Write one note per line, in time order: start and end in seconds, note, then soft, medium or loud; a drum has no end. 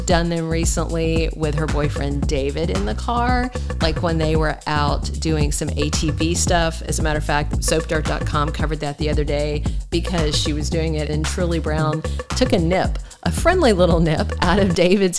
0.10 kick loud
0.10 shaker medium
0.25 shaker soft
0.37 open hi-hat medium
0.37 shaker loud
0.51 0.76 B1 loud
0.51 shaker medium
0.63 kick loud
0.63 shaker medium
0.78 1.02 A1 loud
0.78 shaker medium
0.89 open hi-hat medium
0.89 shaker loud
1.04 1.29 A1 medium
1.16 kick loud
1.16 shaker medium
1.31 shaker medium
1.43 1.67 A#1 loud
1.43 open hi-hat medium
1.43 shaker loud
1.58 cross-stick loud
1.58 shaker medium
1.69 1.94 A1 loud
1.69 kick loud
1.69 clap loud
1.69 shaker medium
1.84 cross-stick loud
1.84 mid tom loud
1.84 shaker medium
1.96 2.09 B1 medium
1.96 cross-stick loud
1.96 open hi-hat medium
1.96 shaker medium
2.10 2.21 B1 medium
2.10 shaker medium
2.23 2.60 C#2 loud
2.23 kick loud
2.23 shaker medium
2.37 shaker soft
2.49 open hi-hat medium
2.49 shaker loud
2.63 2.88 C#2 loud
2.63 shaker medium
2.76 kick loud
2.76 clap loud
2.76 shaker medium
2.90 3.15 B1 loud
2.90 shaker medium
3.02 open hi-hat medium
3.02 shaker loud
3.17 3.28 B1 medium
3.17 shaker medium
3.29 3.42 C#2 loud
3.29 kick loud
3.29 shaker medium
3.43 cross-stick loud
3.43 shaker medium
3.55 3.69 C#2 medium
3.55 cross-stick loud
3.55 open hi-hat medium
3.55 shaker loud
3.70 3.81 B1 medium
3.70 cross-stick loud
3.70 shaker medium
3.81 3.95 C#2 loud
3.81 kick loud
3.81 clap loud
3.81 shaker medium
3.96 cross-stick loud
3.96 mid tom medium
3.96 shaker medium
4.08 4.22 C#2 loud
4.08 open hi-hat medium
4.08 shaker medium
4.23 4.34 B1 loud
4.23 cross-stick loud
4.23 shaker medium
4.35 kick loud
4.35 shaker medium
4.49 shaker soft
4.61 open hi-hat medium
4.61 shaker loud
4.76 5.00 D#2 loud
4.76 shaker medium
4.88 kick loud
4.88 shaker medium
5.03 5.27 C#2 loud
5.03 shaker medium
5.14 open hi-hat medium
5.14 shaker loud
5.29 5.53 C#2 loud
5.41 kick loud
5.41 shaker medium
5.55 shaker medium
5.67 5.92 D#2 loud
5.67 open hi-hat medium
5.67 shaker loud
5.82 cross-stick loud
5.82 shaker medium
5.93 6.18 C#2 loud
5.93 kick loud
5.93 clap medium
5.93 shaker medium
6.08 cross-stick loud
6.08 mid tom loud
6.08 shaker medium
6.20 6.34 D#2 medium
6.20 cross-stick loud
6.20 open hi-hat medium
6.20 shaker medium
6.35 6.46 D#2 loud
6.35 shaker medium
6.47 6.85 A#1 loud
6.47 kick loud
6.47 shaker medium
6.62 shaker soft
6.73 open hi-hat medium
6.73 shaker loud
6.88 7.13 A#1 loud
6.88 shaker medium
7.00 kick loud
7.00 shaker medium
7.15 7.39 G#1 loud
7.15 shaker medium
7.26 open hi-hat medium
7.26 shaker loud
7.41 7.52 G#1 medium
7.53 7.91 A#1 loud
7.53 kick loud
7.53 shaker medium
7.68 cross-stick loud
7.68 shaker medium
7.80 cross-stick loud
7.80 open hi-hat medium
7.80 shaker loud
7.94 8.06 A#1 medium
7.94 cross-stick medium
7.94 shaker medium
8.06 kick loud
8.06 clap loud
8.06 shaker medium
8.21 8.32 G#1 medium
8.21 cross-stick loud
8.21 mid tom loud
8.21 shaker medium
8.33 8.58 A#1 loud
8.33 open hi-hat medium
8.33 shaker medium
8.48 cross-stick loud
8.48 shaker medium
8.59 kick loud
8.59 shaker medium
8.74 shaker soft
8.86 open hi-hat medium
8.86 shaker loud
9.00 9.25 B1 medium
9.00 shaker medium
9.13 kick loud
9.13 shaker medium
9.27 9.52 A1 medium
9.27 shaker medium
9.39 open hi-hat medium
9.39 shaker loud
9.54 9.78 A1 medium
9.66 kick loud
9.66 shaker medium
9.80 shaker medium
9.93 10.17 A#1 loud
9.93 open hi-hat medium
9.93 shaker loud
10.07 cross-stick loud
10.07 shaker medium
10.18 10.43 A1 loud
10.18 kick loud
10.18 clap loud
10.18 shaker medium
10.33 cross-stick loud
10.33 mid tom medium
10.33 shaker medium
10.45 10.59 B1 medium
10.45 cross-stick loud
10.45 open hi-hat medium
10.45 shaker medium
10.60 10.71 B1 loud
10.60 shaker medium
10.72 11.10 C#2 loud
10.72 shaker medium
10.87 shaker soft
10.99 open hi-hat medium
10.99 shaker loud
11.13 11.38 C#2 loud
11.13 shaker medium
11.25 clap loud
11.25 shaker medium
11.40 11.64 C#2 loud
11.40 shaker medium
11.52 open hi-hat medium
11.52 shaker loud
11.66 11.77 C#2 loud
11.66 shaker medium
11.78 11.92 C#3 loud
11.78 shaker medium
11.93 cross-stick loud
11.93 shaker medium
12.04 12.18 C#2 loud
12.04 cross-stick loud
12.04 open hi-hat medium
12.04 shaker loud
12.19 cross-stick loud
12.19 shaker medium
12.31 12.45 B1 loud
12.31 clap loud
12.31 shaker medium
12.46 cross-stick loud
12.46 mid tom loud
12.46 shaker medium
12.58 12.71 C#2 loud
12.58 open hi-hat medium
12.58 shaker medium
12.73 cross-stick loud
12.73 shaker medium
12.84 kick loud
12.84 shaker medium
12.99 shaker soft
13.11 open hi-hat medium
13.11 shaker loud
13.25 13.50 D#2 loud
13.25 shaker medium
13.37 kick loud
13.37 shaker medium
13.52 13.77 C#2 loud
13.52 shaker medium
13.64 open hi-hat medium
13.64 shaker loud
13.79 14.03 C#2 loud
13.90 kick loud
13.90 shaker medium
14.05 shaker medium
14.17 14.42 D#2 loud
14.17 open hi-hat medium
14.17 shaker loud
14.32 cross-stick loud
14.32 shaker medium
14.43 14.68 C#2 loud
14.43 kick loud
14.43 clap loud
14.43 shaker medium
14.58 cross-stick loud
14.58 mid tom medium
14.58 shaker medium
14.70 14.75 D#2 medium
14.70 cross-stick loud
14.70 open hi-hat medium
14.70 shaker medium